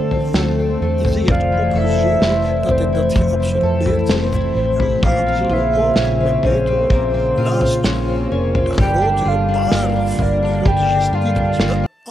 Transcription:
Already playing: D3 A3 C4 A4 C5
0.11 C4, floor tom
0.34 D2 A3, snare
0.59 C4
0.81 E2 A3
1.05 C4, floor tom
1.28 F1 F2 E3 D5 F5, kick, floor tom
1.52 E4
1.74 F1 A4 E5
1.99 E4
2.22 F1 C4, snare
2.45 E4
2.69 F1 C4 C5, floor tom
2.92 E4
3.15 F1 F2 C5, kick, floor tom
3.40 E4
3.62 F2 A4
3.86 E4, floor tom
4.08 F1 C4, snare
4.33 E4, floor tom
4.55 A1 C4
4.80 E4, floor tom
5.03 A#1 A#2 C#3 A#3 C5 F5, kick, floor tom
5.26 C4
5.49 A#1 F4 E5
5.73 C4
5.96 A#1 C#4, snare
6.21 C4
6.43 A#1 C#4 C5, floor tom
6.67 C4
6.90 A#1 A#2 F4 C5, kick, floor tom
7.14 C4
7.38 A#2 F4
7.61 C4, floor tom
7.84 A#1 C#4, snare
8.09 C4
8.31 F1 C#4 A#4
8.55 C4, floor tom
8.78 G1 D3 G3 G5, kick, floor tom
9.02 D4
9.25 G1 F4 F5
9.48 D4
9.71 G1 A#3, snare
9.95 D4
10.18 G1 A#3 D5, floor tom
10.43 D4
10.65 G1 G3 G5, kick, floor tom
10.89 D4
11.12 G2 F4 F5
11.36 D4, floor tom
11.58 G1 A#3, snare
11.83 D4

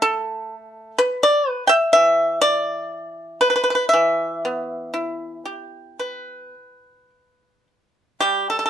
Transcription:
Already playing: A3
0.02 A4
0.98 B4
1.23 D5
1.50 B4
1.67 E5 G5
1.93 E3 E5
2.41 D5
3.41 B4
3.50 B4
3.56 B4
3.64 B4
3.70 B4
3.75 B4
3.89 E5
3.93 E3
4.45 B3
4.94 E4
5.45 G4
5.99 B4
8.20 G3 G4
8.50 A4
8.59 A4
8.66 A4

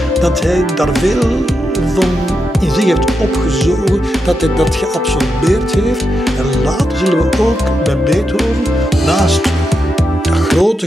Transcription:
Already playing: D4 E4 C5
0.16 C2, closed hi-hat
0.43 E1 D4 E4 G4, kick, closed hi-hat
0.69 closed hi-hat
0.82 E1
0.95 E1, snare, closed hi-hat
1.22 E1, kick, closed hi-hat
1.48 E1, kick, closed hi-hat
1.75 E1, closed hi-hat
2.02 E1, snare, closed hi-hat
2.28 E1, closed hi-hat
2.55 A1 C4 G4 A4, kick, closed hi-hat
2.82 closed hi-hat
2.95 A1
3.08 A1, snare, closed hi-hat
3.35 A1, closed hi-hat
3.61 A1, kick, closed hi-hat
3.87 A1, kick, closed hi-hat
4.14 A1, snare, closed hi-hat
4.41 G1 B3 G4 A4, closed hi-hat
4.67 kick, closed hi-hat
4.94 closed hi-hat
5.07 G1
5.20 G1, snare, closed hi-hat
5.47 G1, kick, closed hi-hat
5.73 G1, kick, closed hi-hat
6.00 G1, closed hi-hat
6.27 G1, snare, closed hi-hat
6.53 G1, closed hi-hat
6.80 C2 D4 E4 C5, kick, closed hi-hat
7.06 closed hi-hat
7.20 C2
7.33 C2, snare, closed hi-hat
7.59 C2, closed hi-hat
7.86 C2, kick, closed hi-hat
8.12 C2, kick, closed hi-hat
8.39 C2, snare, closed hi-hat
8.66 C2, closed hi-hat
8.92 E2 D4 E4 G4, kick, closed hi-hat, crash
9.19 E2, closed hi-hat
9.45 E2, snare, clap, closed hi-hat
9.72 D2, kick, closed hi-hat
9.98 E2, kick, closed hi-hat
10.25 E2, closed hi-hat
10.51 E2, snare, clap, closed hi-hat

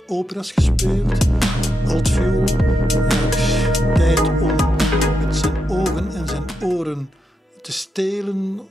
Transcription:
0.58 D#1 D#4 A#4 D#5, kick
0.79 closed hi-hat
1.12 cross-stick
1.21 D#1, kick, closed hi-hat
1.42 snare, clap
1.63 closed hi-hat
2.06 kick, closed hi-hat
2.17 cross-stick
2.48 D#1, closed hi-hat
2.60 kick
2.90 closed hi-hat
3.11 snare, clap
3.32 D#1, cross-stick, closed hi-hat
3.65 cross-stick
3.75 closed hi-hat
3.96 G#1 G#3 A#4, kick
4.17 B3 D#4 G#4, closed hi-hat
4.50 cross-stick
4.59 G#1 B3 D#4 G#4, kick, closed hi-hat
4.80 snare, clap
4.92 B3 D#4 G#4
5.01 B3 D#4 G#4, closed hi-hat
5.44 B3 D#4 G#4, kick, closed hi-hat
5.55 cross-stick
5.86 B1 B3 D#4 G#4, closed hi-hat
5.98 kick
6.28 B3 D#4 G#4, closed hi-hat
6.49 D#1, snare, clap
6.61 B3 D#4 G#4
6.70 B3 D#4 G#4, cross-stick, closed hi-hat
7.03 B3 D#4 G#4, cross-stick
7.13 F#1 B3 D#4 G#4, closed hi-hat

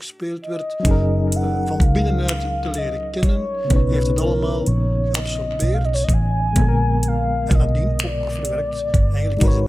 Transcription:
0.42 D#5
0.80 F#3 C#4
0.85 F#1 D#4 G#4, kick, closed hi-hat
0.91 A#4
1.32 F#5, closed hi-hat
1.80 C#2 F5, kick, closed hi-hat
2.28 finger snap, closed hi-hat
2.74 closed hi-hat
2.78 D#5
3.23 A#1 C#5, kick, closed hi-hat
3.65 C#3 B3
3.70 B1 C#4 D#4 B4, kick, closed hi-hat
3.76 C#5
4.18 A#4, closed hi-hat
4.66 A#1 C#5, closed hi-hat
5.14 D#5, finger snap, closed hi-hat
5.60 B1, closed hi-hat
5.74 F5
5.85 D#5
5.94 C#5
6.04 D#5
6.09 A1, kick, closed hi-hat
6.13 G#5
6.51 A#2 G#3
6.56 A#1 D3 B3, kick, closed hi-hat
6.62 A4
6.69 A#4
7.03 closed hi-hat
7.08 F5
7.51 B1 D#5, kick, closed hi-hat
7.99 finger snap, closed hi-hat
8.03 D5
8.45 closed hi-hat
8.94 G1, kick, closed hi-hat
9.37 G#3 D#4 F#4
9.41 G#1 A#4, kick, closed hi-hat
9.45 B4 C#5

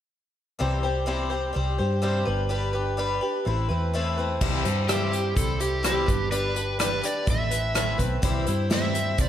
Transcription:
0.59 C2 C3 E3 G3 C4 G4 C5
0.83 G3 C4 G4 C5
1.06 C3 E3 G3 C4 G4 C5
1.30 G3 C4 G4 C5
1.53 C2 G3 C4 G4 C5
1.78 G2 G3 C4 G4 C5
2.02 C3 E3 G3 C4 G4 C5
2.25 G1 D4 G4 B4
2.49 G3 D4 G4 B4
2.73 D4 G4 B4
2.97 G3 D4 G4 B4
3.21 D4 G4 B4
3.45 A1 A3 C4 E4 B4
3.69 E2 A3 C4 E4 B4
3.94 A2 E3 A3 C4 E4 B4
4.18 A3 C4 E4 B4
4.41 C2 C3 E3 G3 C4 E4 C5, kick, crash
4.64 G2 G3 C4 E4 C5, closed hi-hat
4.88 C3 E3 G3 C4 E4 G4 C5, cross-stick, closed hi-hat
5.12 G3 C4 E4 C5, closed hi-hat
5.35 C2 G3 C4 E4 A4 C5, kick, closed hi-hat
5.60 G3 C4 E4 G4 C5, closed hi-hat
5.83 C3 E3 G3 C4 E4 G4 C5, cross-stick, closed hi-hat
6.06 G1 D4 G4 B4, kick, closed hi-hat
6.31 G3 D4 G4 B4, closed hi-hat
6.55 D4 G4 B4, closed hi-hat
6.79 G3 D4 G4 B4, cross-stick, closed hi-hat
7.02 D4 G4 B4 D5, closed hi-hat
7.26 A1 A3 C4 E4 B4, kick, closed hi-hat
7.30 E5
7.51 A3 C4 E4 B4, closed hi-hat
7.75 A2 E3 A3 C4 E4 B4, cross-stick, closed hi-hat
7.98 B1 A3 C4 E4 B4, kick, closed hi-hat
8.22 C2 C3 E3 G3 C4 E4 C5, kick, closed hi-hat
8.46 G2 G3 C4 E4 C5, closed hi-hat
8.70 C3 E3 G3 C4 E4 C5 E5, snare, closed hi-hat
8.94 G3 C4 E4 C5, closed hi-hat
9.18 C2 G3 C4 E4 C5 D5, kick, closed hi-hat

